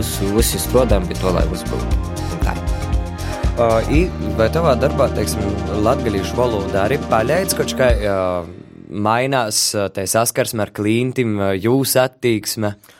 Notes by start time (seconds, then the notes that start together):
Already playing: A#3 D#4 F4 G4 D5 F5 G5
0.01 low conga, cabasa
0.13 A#1, open hi-hat, ride, muted conga, cabasa
0.26 A#3 D#4 F4 G4, closed hi-hat, muted conga, high conga, cabasa
0.38 D#2, kick, snare, closed hi-hat, ride, low conga, cabasa
0.52 D#4 F4 G4 A#4, cross-stick, high conga, cabasa
0.64 A#1 A#3 D#4 F4 G4 D5, open hi-hat, ride, cabasa
0.77 A#1, closed hi-hat, high conga, cabasa
0.89 D#2 D#4 F4 G4 C5, kick, closed hi-hat, ride, cabasa
1.02 A#3 D#4 F4 G4 D5, cabasa
1.15 A#1, muted clean electric guitar stroke, open hi-hat, ride, cabasa
1.28 D#4 F4 G4 D5, closed hi-hat, cabasa
1.40 D#2 A#3 D#4 F4 G4 D5, kick, snare, closed hi-hat, ride, cabasa
1.54 closed hi-hat, cabasa
1.65 A#1 A#3 D#4 F4 G4 C5, open hi-hat, ride, cabasa
1.79 A#1, cross-stick, closed hi-hat, cabasa
1.91 F2 C4 D#4 F4 G#4 C5 D#5 G#5, kick, closed hi-hat, ride, muted conga, cabasa
2.04 closed hi-hat, low conga, cabasa
2.16 F1, open hi-hat, ride, muted conga, cabasa
2.29 C4 D#4 F4 G#4 F5, muted picked electric bass stroke, closed hi-hat, muted conga, high conga, cabasa
2.42 F2, kick, snare, closed hi-hat, ride, low conga, cabasa
2.55 D#4 F4 G#4 C5, cross-stick, closed hi-hat, high conga, cabasa
2.67 F1 C4 D#4 F4 G#4 D#5, kick, open hi-hat, ride, cabasa
2.81 F1, cross-stick, closed hi-hat, high conga, low conga, cabasa
2.93 F2 D#4 F4 G#4 C5, kick, closed hi-hat, ride, cabasa
3.06 C4 D#4 F4 G#4 D#5, closed hi-hat, cabasa
3.18 F1, muted clean electric guitar stroke, open hi-hat, ride, cabasa
3.32 D#4 F4 G#4 D5, muted picked electric bass stroke, closed hi-hat, cabasa
3.43 F2 C4 D#4 F4 G#4 D#5, kick, snare, closed hi-hat, ride, cabasa
3.57 closed hi-hat, muted conga, cabasa
3.69 F1 C4 D#4 F4 G#4 D5, open hi-hat, ride, cabasa
3.83 F1, cross-stick, closed hi-hat, cabasa
3.93 D#2 A#3 D#4 F4 G4 D5 F5 G5, kick, crash
3.97 D5
4.20 snare
4.29 snare
4.38 snare
4.46 snare
4.55 snare
4.63 snare
4.71 snare
4.80 snare
4.89 snare
4.97 snare
5.06 snare
5.14 snare
5.22 snare
5.31 snare
5.40 snare
5.48 snare
5.57 snare
5.65 snare
5.73 snare
5.82 snare
5.91 snare
5.99 snare
6.08 snare
6.16 snare
6.24 snare
6.33 snare
6.42 snare
6.50 snare
6.59 snare
6.67 snare
6.75 snare
6.84 snare
6.93 snare
7.01 snare
7.10 snare
7.18 snare
7.26 snare
7.35 snare
7.44 snare
7.52 snare
7.61 snare
7.89 kick, crash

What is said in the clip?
visi strādājam pie to, lai būs būtu. Un tā. Uh, vai tavā darbā, teiksim, latgalīšu valodā arī paļaic, kaut kā uh, mainās te saskarsme ar klīntim, jūs attīksme?